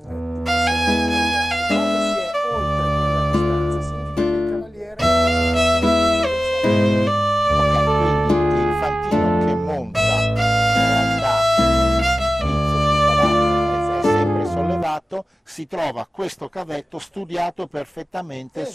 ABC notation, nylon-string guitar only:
X:1
M:3/4
L:1/8
Q:1/4=73
K:none
V:1 name="Nylon-string guitar"
z2 [^G,B,E] z [G,B,D] z | z2 [A,DF] z [A,DF] z | z2 [^G,B,E] z [B,,G,E] z | z2 [A,DF] z [A,DF] z |
z2 [E,A,C] z [A,CE] z | z2 [A,DF] z [DFA] z |]